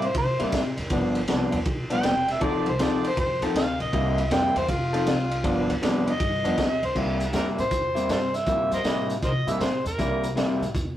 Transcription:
Already playing: upright bass A2
0.02 harmonica C5, ride
0.15 upright bass C3, harmonica C5, kick, ride
0.39 upright bass A#2, clean electric guitar C3 G3 A#3 E4, ride
0.52 upright bass A2, kick, snare, ride
0.77 upright bass E2, snare, ride
0.90 upright bass G1, clean electric guitar G2 F3 B3 D4, kick, ride
1.15 ride
1.28 upright bass C2, clean electric guitar G2 F3 B3 D4, snare, ride
1.52 upright bass E2, ride
1.65 upright bass B1, kick, ride
1.90 clean electric guitar G2 F3 B3 D4, harmonica G5, ride
2.03 upright bass E1, snare, ride
2.28 harmonica E5, snare, ride
2.40 upright bass F1, clean electric guitar F3 C4 D#4 A4, harmonica D5, kick, ride
2.66 upright bass C2, harmonica C5, ride
2.79 upright bass D2, clean electric guitar F3 C4 D#4 A4, harmonica D5, snare, ride
3.04 harmonica C5, ride
3.17 upright bass F2, harmonica C5, kick, ride
3.41 upright bass D#2, clean electric guitar F3 C4 D#4 A4, ride
3.54 upright bass D2, harmonica F5, snare, ride
3.80 upright bass A#1, harmonica D#5, ride
3.93 upright bass C2, clean electric guitar C3 G3 A#3 E4, kick, ride
4.18 ride
4.30 upright bass F2, clean electric guitar C3 G3 A#3 E4, harmonica G5, snare, ride
4.56 upright bass E2, harmonica C5, ride
4.69 upright bass F1, harmonica F4, kick, ride
4.93 clean electric guitar F3 C4 D#4 A4, ride
5.06 upright bass C2, snare, ride
5.31 ride
5.44 upright bass G1, clean electric guitar G2 F3 B3 D4, kick, ride
5.69 upright bass D2, ride
5.81 upright bass E2, clean electric guitar G2 F3 B3 D4, snare, ride
6.07 harmonica D#5, ride
6.20 upright bass G2, kick, ride
6.44 upright bass F2, clean electric guitar G2 F3 B3 D4, ride
6.58 upright bass E2, kick, snare, ride
6.83 upright bass D2, harmonica C5, ride
6.95 upright bass C2, clean electric guitar C3 G3 A#3 E4, kick, crash
7.20 closed hi-hat
7.33 upright bass F2, clean electric guitar C3 G3 A#3 E4, harmonica A#4, snare, closed hi-hat
7.58 upright bass A2, harmonica C5, closed hi-hat
7.71 upright bass E2, kick, closed hi-hat
7.95 clean electric guitar C3 G3 A#3 E4, closed hi-hat
8.09 upright bass G2, harmonica F4 A4 C5, snare, closed hi-hat
8.34 harmonica E5, snare, closed hi-hat
8.46 upright bass G2, clean electric guitar C3 G3 A#3 E4, kick, closed hi-hat
8.71 upright bass G2, harmonica A#4 C5 D#5, closed hi-hat
8.84 upright bass A2, clean electric guitar C3 G3 A#3 E4, snare, closed hi-hat
9.10 closed hi-hat
9.22 upright bass C3, harmonica A#4 C5 D#5, kick, closed hi-hat
9.47 upright bass A#2, clean electric guitar C3 G3 A#3 E4, harmonica E5, closed hi-hat
9.60 upright bass A2, harmonica C5, snare, closed hi-hat
9.85 upright bass E2, harmonica A#4, closed hi-hat
9.98 upright bass C2, clean electric guitar C3 G3 A#3 E4, kick, closed hi-hat
10.24 closed hi-hat
10.36 upright bass F2, clean electric guitar C3 G3 A#3 E4, snare, closed hi-hat
10.61 upright bass A2, closed hi-hat
10.74 upright bass E2, kick, closed hi-hat

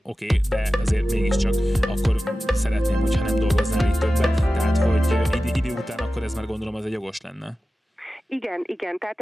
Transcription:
0.28 sub bass G1, analog synth pad G3 F4 A#4, synth texture C4 C5, kick
0.44 shaker
0.52 low woodblock
0.66 shaker
0.74 cross-stick
0.88 kick
1.10 shaker
1.31 low woodblock
1.39 sub bass G1
1.53 shaker
1.75 kick, shaker
1.83 cross-stick
1.97 shaker
2.05 analog synth pad A3 E4 C5, kick
2.19 shaker
2.27 low woodblock
2.41 shaker
2.49 sub bass A1, cross-stick
2.85 shaker
3.07 shaker
3.14 kick
3.28 shaker
3.50 kick, shaker
3.58 cross-stick, low woodblock
3.72 shaker
3.79 sub bass D2, analog synth pad F3 D5, upright piano F4, kick
3.94 shaker
4.02 low woodblock
4.16 shaker
4.24 upright piano E4, cross-stick
4.38 kick
4.43 upright piano G4
4.60 shaker
4.82 low woodblock
4.90 sub bass D2
5.04 shaker
5.11 upright piano A4
5.25 kick, shaker
5.33 cross-stick
5.48 shaker
5.55 analog synth pad C4 E4, kick
5.69 shaker
5.77 low woodblock
5.91 shaker
5.99 sub bass C2, upright piano A#4, cross-stick
6.35 shaker
6.56 shaker
6.65 kick
6.79 shaker
6.87 upright piano G4
7.00 sub bass D2, kick, shaker
7.05 upright piano A#4, cross-stick, low woodblock
7.18 upright piano C5
7.22 sub bass E2, shaker

